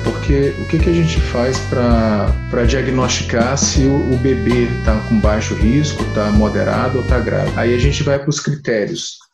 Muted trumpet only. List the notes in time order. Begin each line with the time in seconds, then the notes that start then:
Already playing: B4
0.38 C5 C#5
0.80 A4
1.16 G4
1.92 F#4
2.28 E4
3.80 F#4
4.16 G4
5.26 B4
5.64 C#5
6.01 D5
6.76 A#4
7.50 C5
7.88 A#4